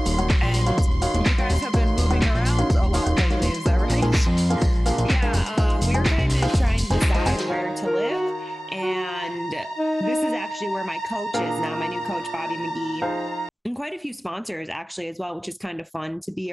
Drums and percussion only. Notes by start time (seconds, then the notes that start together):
0.05 open hi-hat, tambourine, cabasa
0.18 closed hi-hat, tambourine, high conga, cabasa
0.29 kick, snare, clap, closed hi-hat, open hi-hat, tambourine, cabasa
0.43 cabasa
0.54 open hi-hat, tambourine, cabasa
0.66 closed hi-hat, tambourine, cabasa
0.78 kick, closed hi-hat, tambourine, high conga, cabasa
0.91 cabasa
1.01 open hi-hat, tambourine, cabasa
1.14 closed hi-hat, tambourine, cabasa
1.25 kick, snare, clap, closed hi-hat, tambourine, cabasa
1.38 closed hi-hat, tambourine, high conga, cabasa
1.49 open hi-hat, tambourine, cabasa
1.62 closed hi-hat, tambourine, cabasa
1.73 kick, closed hi-hat, tambourine, cabasa
1.86 tambourine, cabasa
1.97 open hi-hat, tambourine, cabasa
2.10 closed hi-hat, tambourine, high conga, cabasa
2.21 kick, snare, clap, closed hi-hat, tambourine, cabasa
2.34 snare, cabasa
2.45 snare, open hi-hat, tambourine, cabasa
2.58 closed hi-hat, tambourine, cabasa
2.70 kick, closed hi-hat, tambourine, high conga, cabasa
2.83 cabasa
2.93 snare, open hi-hat, tambourine, cabasa
3.06 closed hi-hat, tambourine, cabasa
3.17 kick, snare, clap, closed hi-hat, tambourine, cabasa
3.30 snare, closed hi-hat, tambourine, high conga, cabasa
3.42 open hi-hat, tambourine, cabasa
3.54 closed hi-hat, tambourine, cabasa
3.66 kick, closed hi-hat, tambourine, cabasa
3.78 tambourine, cabasa
3.90 open hi-hat, tambourine, cabasa
4.02 closed hi-hat, tambourine, high conga, cabasa
4.13 kick, snare, clap, closed hi-hat, open hi-hat, tambourine, cabasa
4.27 cabasa
4.37 open hi-hat, tambourine, cabasa
4.50 closed hi-hat, tambourine, cabasa
4.61 kick, closed hi-hat, tambourine, high conga, cabasa
4.75 cabasa
4.86 open hi-hat, tambourine, cabasa
4.98 closed hi-hat, tambourine, cabasa
5.09 kick, snare, clap, closed hi-hat, tambourine, cabasa
5.22 closed hi-hat, tambourine, high conga, cabasa
5.33 open hi-hat, tambourine, cabasa
5.46 closed hi-hat, tambourine, cabasa
5.58 kick, closed hi-hat, tambourine, cabasa
5.70 closed hi-hat, tambourine, cabasa
5.81 open hi-hat, tambourine, cabasa
5.93 closed hi-hat, tambourine, high conga, cabasa
6.05 kick, cross-stick, snare, clap, closed hi-hat, tambourine, cabasa
6.18 kick, snare, tambourine, cabasa
6.30 snare, open hi-hat, tambourine, cabasa
6.36 snare, open hi-hat
6.42 cross-stick, snare, closed hi-hat, open hi-hat, tambourine, cabasa
6.48 snare, open hi-hat
6.53 kick, snare, closed hi-hat, open hi-hat, tambourine, high conga, cabasa
6.66 closed hi-hat, tambourine, cabasa
6.78 open hi-hat, tambourine, cabasa
6.89 snare, closed hi-hat, open hi-hat, tambourine, cabasa
7.01 kick, clap, closed hi-hat, tambourine, cabasa
7.14 closed hi-hat, tambourine, high conga, cabasa
7.25 open hi-hat, tambourine, cabasa
7.38 snare, closed hi-hat, tambourine, cabasa